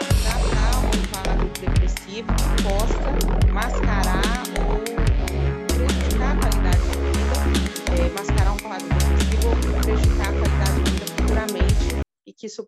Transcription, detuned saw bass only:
0, 0, Header, 1, 2, 480
1, 0, Start_track
1, 0, Key_signature, 3, "minor"
1, 0, Tempo, 413793
1, 123, Time_signature, 4, 2, 24, 8
1, 13949, End_track
2, 0, Start_track
2, 0, Title_t, "Detuned saw bass"
2, 0, Program_c, 0, 39
2, 603, Note_on_c, 0, 30, 95
2, 950, Note_off_c, 0, 30, 0
2, 1930, Note_on_c, 0, 28, 99
2, 2150, Note_off_c, 0, 28, 0
2, 2650, Note_on_c, 0, 30, 103
2, 3350, Note_off_c, 0, 30, 0
2, 4443, Note_on_c, 0, 30, 100
2, 4790, Note_off_c, 0, 30, 0
2, 5770, Note_on_c, 0, 28, 103
2, 5990, Note_off_c, 0, 28, 0
2, 6010, Note_on_c, 0, 37, 97
2, 6345, Note_off_c, 0, 37, 0
2, 7449, Note_on_c, 0, 30, 90
2, 7669, Note_off_c, 0, 30, 0
2, 7690, Note_on_c, 0, 30, 101
2, 7785, Note_off_c, 0, 30, 0
2, 8283, Note_on_c, 0, 37, 103
2, 8629, Note_off_c, 0, 37, 0
2, 9609, Note_on_c, 0, 35, 102
2, 9829, Note_off_c, 0, 35, 0
2, 10330, Note_on_c, 0, 37, 99
2, 10829, Note_off_c, 0, 37, 0
2, 10829, Note_on_c, 0, 36, 99
2, 11030, Note_off_c, 0, 36, 0
2, 12123, Note_on_c, 0, 37, 106
2, 12470, Note_off_c, 0, 37, 0
2, 13451, Note_on_c, 0, 35, 101
2, 13670, Note_off_c, 0, 35, 0
2, 13949, End_track
0, 0, End_of_file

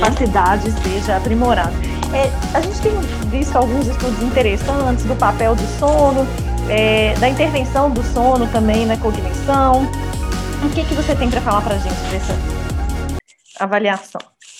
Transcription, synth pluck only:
0, 0, Header, 1, 2, 480
1, 0, Start_track
1, 0, Key_signature, -6, "minor"
1, 0, Tempo, 394737
1, 79, Time_signature, 4, 2, 24, 8
1, 16037, End_track
2, 0, Start_track
2, 0, Title_t, "Synth pluck"
2, 0, Program_c, 0, 84
2, 199, Note_on_c, 0, 80, 93
2, 311, Note_off_c, 0, 80, 0
2, 679, Note_on_c, 0, 80, 86
2, 755, Note_off_c, 0, 80, 0
2, 796, Note_on_c, 0, 80, 79
2, 874, Note_off_c, 0, 80, 0
2, 916, Note_on_c, 0, 80, 94
2, 1253, Note_off_c, 0, 80, 0
2, 1278, Note_on_c, 0, 82, 91
2, 1355, Note_off_c, 0, 82, 0
2, 1399, Note_on_c, 0, 82, 78
2, 1475, Note_off_c, 0, 82, 0
2, 2599, Note_on_c, 0, 80, 91
2, 2675, Note_off_c, 0, 80, 0
2, 2718, Note_on_c, 0, 80, 81
2, 2795, Note_off_c, 0, 80, 0
2, 2839, Note_on_c, 0, 80, 98
2, 2935, Note_off_c, 0, 80, 0
2, 2959, Note_on_c, 0, 78, 90
2, 3036, Note_off_c, 0, 78, 0
2, 3078, Note_on_c, 0, 78, 78
2, 3155, Note_off_c, 0, 78, 0
2, 3320, Note_on_c, 0, 80, 91
2, 3396, Note_off_c, 0, 80, 0
2, 3440, Note_on_c, 0, 80, 74
2, 3516, Note_off_c, 0, 80, 0
2, 4280, Note_on_c, 0, 82, 91
2, 4375, Note_off_c, 0, 82, 0
2, 4400, Note_on_c, 0, 82, 96
2, 4476, Note_off_c, 0, 82, 0
2, 4518, Note_on_c, 0, 82, 79
2, 4595, Note_off_c, 0, 82, 0
2, 4758, Note_on_c, 0, 87, 89
2, 5238, Note_off_c, 0, 87, 0
2, 6439, Note_on_c, 0, 80, 94
2, 6515, Note_off_c, 0, 80, 0
2, 6559, Note_on_c, 0, 80, 80
2, 6636, Note_off_c, 0, 80, 0
2, 6677, Note_on_c, 0, 80, 94
2, 6774, Note_off_c, 0, 80, 0
2, 6796, Note_on_c, 0, 77, 92
2, 6874, Note_off_c, 0, 77, 0
2, 6916, Note_on_c, 0, 77, 78
2, 6994, Note_off_c, 0, 77, 0
2, 7157, Note_on_c, 0, 80, 92
2, 7235, Note_off_c, 0, 80, 0
2, 7277, Note_on_c, 0, 80, 74
2, 7354, Note_off_c, 0, 80, 0
2, 7879, Note_on_c, 0, 80, 95
2, 7991, Note_off_c, 0, 80, 0
2, 8358, Note_on_c, 0, 80, 91
2, 8435, Note_off_c, 0, 80, 0
2, 8477, Note_on_c, 0, 80, 76
2, 8555, Note_off_c, 0, 80, 0
2, 8599, Note_on_c, 0, 80, 93
2, 8935, Note_off_c, 0, 80, 0
2, 8959, Note_on_c, 0, 82, 89
2, 9036, Note_off_c, 0, 82, 0
2, 9077, Note_on_c, 0, 82, 76
2, 9154, Note_off_c, 0, 82, 0
2, 10275, Note_on_c, 0, 80, 90
2, 10354, Note_off_c, 0, 80, 0
2, 10396, Note_on_c, 0, 80, 77
2, 10474, Note_off_c, 0, 80, 0
2, 10517, Note_on_c, 0, 80, 93
2, 10614, Note_off_c, 0, 80, 0
2, 10638, Note_on_c, 0, 78, 92
2, 10715, Note_off_c, 0, 78, 0
2, 10757, Note_on_c, 0, 78, 80
2, 10835, Note_off_c, 0, 78, 0
2, 10998, Note_on_c, 0, 80, 91
2, 11075, Note_off_c, 0, 80, 0
2, 11118, Note_on_c, 0, 80, 74
2, 11195, Note_off_c, 0, 80, 0
2, 11961, Note_on_c, 0, 82, 89
2, 12056, Note_off_c, 0, 82, 0
2, 12079, Note_on_c, 0, 82, 94
2, 12156, Note_off_c, 0, 82, 0
2, 12200, Note_on_c, 0, 82, 77
2, 12276, Note_off_c, 0, 82, 0
2, 12439, Note_on_c, 0, 87, 93
2, 12919, Note_off_c, 0, 87, 0
2, 14117, Note_on_c, 0, 80, 89
2, 14195, Note_off_c, 0, 80, 0
2, 14238, Note_on_c, 0, 80, 78
2, 14315, Note_off_c, 0, 80, 0
2, 14360, Note_on_c, 0, 80, 96
2, 14455, Note_off_c, 0, 80, 0
2, 14480, Note_on_c, 0, 78, 91
2, 14556, Note_off_c, 0, 78, 0
2, 14601, Note_on_c, 0, 78, 76
2, 14677, Note_off_c, 0, 78, 0
2, 14842, Note_on_c, 0, 80, 89
2, 14917, Note_off_c, 0, 80, 0
2, 14959, Note_on_c, 0, 80, 75
2, 15036, Note_off_c, 0, 80, 0
2, 15560, Note_on_c, 0, 80, 90
2, 15671, Note_off_c, 0, 80, 0
2, 16037, End_track
0, 0, End_of_file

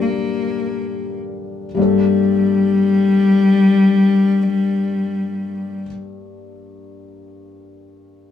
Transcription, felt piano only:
0, 0, Header, 1, 2, 480
1, 0, Start_track
1, 0, Key_signature, -2, "minor"
1, 0, Tempo, 500000
1, 7981, End_track
2, 0, Start_track
2, 0, Title_t, "Felt piano"
2, 0, Program_c, 0, 0
2, 0, Control_c, 0, 64, 127
2, 0, Note_on_c, 0, 55, 65
2, 0, Note_on_c, 0, 58, 57
2, 0, Note_on_c, 0, 62, 63
2, 0, Note_on_c, 0, 69, 66
2, 1586, Note_off_c, 0, 55, 0
2, 1589, Note_off_c, 0, 58, 0
2, 1591, Note_off_c, 0, 62, 0
2, 1594, Note_off_c, 0, 69, 0
2, 1676, Note_on_c, 0, 55, 71
2, 1697, Note_on_c, 0, 58, 63
2, 1708, Note_on_c, 0, 43, 69
2, 1719, Control_c, 0, 64, 0
2, 1719, Note_on_c, 0, 62, 63
2, 1743, Note_on_c, 0, 69, 78
2, 1879, Control_c, 0, 64, 127
2, 5589, Note_off_c, 0, 55, 0
2, 5610, Note_off_c, 0, 58, 0
2, 5621, Note_off_c, 0, 43, 0
2, 5632, Note_off_c, 0, 62, 0
2, 5656, Note_off_c, 0, 69, 0
2, 7981, End_track
0, 0, End_of_file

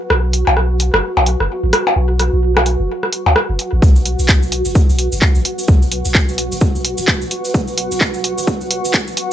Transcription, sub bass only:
0, 0, Header, 1, 2, 480
1, 0, Start_track
1, 0, Tempo, 465116
1, 105, Time_signature, 4, 2, 24, 8
1, 9628, End_track
2, 0, Start_track
2, 0, Title_t, "Sub bass"
2, 0, Program_c, 0, 38
2, 105, Note_on_c, 0, 35, 97
2, 450, Note_off_c, 0, 35, 0
2, 487, Note_on_c, 0, 35, 96
2, 930, Note_off_c, 0, 35, 0
2, 967, Note_on_c, 0, 30, 94
2, 1049, Note_off_c, 0, 30, 0
2, 1207, Note_on_c, 0, 35, 77
2, 1400, Note_off_c, 0, 35, 0
2, 1448, Note_on_c, 0, 30, 80
2, 1529, Note_off_c, 0, 30, 0
2, 1687, Note_on_c, 0, 33, 86
2, 1769, Note_off_c, 0, 33, 0
2, 2025, Note_on_c, 0, 35, 97
2, 2370, Note_off_c, 0, 35, 0
2, 2407, Note_on_c, 0, 35, 93
2, 2850, Note_off_c, 0, 35, 0
2, 2888, Note_on_c, 0, 30, 94
2, 2969, Note_off_c, 0, 30, 0
2, 3367, Note_on_c, 0, 38, 98
2, 3449, Note_off_c, 0, 38, 0
2, 3607, Note_on_c, 0, 30, 82
2, 3689, Note_off_c, 0, 30, 0
2, 3847, Note_on_c, 0, 33, 85
2, 3929, Note_off_c, 0, 33, 0
2, 3945, Note_on_c, 0, 35, 96
2, 4290, Note_off_c, 0, 35, 0
2, 4327, Note_on_c, 0, 35, 92
2, 4769, Note_off_c, 0, 35, 0
2, 4807, Note_on_c, 0, 30, 90
2, 4888, Note_off_c, 0, 30, 0
2, 5047, Note_on_c, 0, 35, 81
2, 5240, Note_off_c, 0, 35, 0
2, 5287, Note_on_c, 0, 30, 84
2, 5368, Note_off_c, 0, 30, 0
2, 5526, Note_on_c, 0, 33, 93
2, 5608, Note_off_c, 0, 33, 0
2, 5865, Note_on_c, 0, 35, 99
2, 6209, Note_off_c, 0, 35, 0
2, 6247, Note_on_c, 0, 35, 99
2, 6690, Note_off_c, 0, 35, 0
2, 6727, Note_on_c, 0, 30, 91
2, 6808, Note_off_c, 0, 30, 0
2, 6967, Note_on_c, 0, 35, 81
2, 7160, Note_off_c, 0, 35, 0
2, 7208, Note_on_c, 0, 30, 85
2, 7289, Note_off_c, 0, 30, 0
2, 7447, Note_on_c, 0, 33, 96
2, 7529, Note_off_c, 0, 33, 0
2, 7785, Note_on_c, 0, 35, 102
2, 8130, Note_off_c, 0, 35, 0
2, 8167, Note_on_c, 0, 35, 97
2, 8610, Note_off_c, 0, 35, 0
2, 8647, Note_on_c, 0, 30, 100
2, 8729, Note_off_c, 0, 30, 0
2, 8887, Note_on_c, 0, 35, 81
2, 9080, Note_off_c, 0, 35, 0
2, 9127, Note_on_c, 0, 30, 87
2, 9209, Note_off_c, 0, 30, 0
2, 9367, Note_on_c, 0, 33, 97
2, 9448, Note_off_c, 0, 33, 0
2, 9628, End_track
0, 0, End_of_file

